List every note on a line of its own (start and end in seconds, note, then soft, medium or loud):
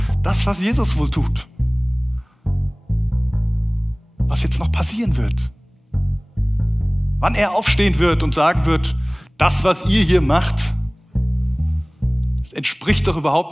0.08 0.26 F#1 medium
0.29 0.48 A1 medium
0.73 1.10 B1 loud
1.16 1.35 A1 medium
1.59 2.16 B1 medium
2.46 2.65 F#1 loud
2.89 3.09 A1 medium
3.12 3.30 B1 medium
3.33 3.90 A1 medium
4.20 4.57 B1 loud
4.63 4.83 D#2 medium
5.07 5.44 B1 medium
5.94 6.13 F#1 medium
6.37 6.56 G#1 medium
6.59 6.77 A1 medium
6.80 7.37 F#1 medium
7.67 8.05 B1 loud
8.11 8.30 A1 medium
8.55 9.12 B1 medium
9.41 9.61 F#1 loud
9.85 10.04 A1 medium
10.07 10.25 B1 medium
10.28 10.85 A1 medium
11.15 11.53 B1 loud
11.59 11.78 D#2 medium
12.02 12.40 B1 medium
12.89 13.09 F#1 medium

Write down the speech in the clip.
das, was Jesus wohl tut. Was jetzt noch passieren wird. Wann er aufstehen wird und sagen wird, das, was ihr hier macht, das entspricht doch überhaupt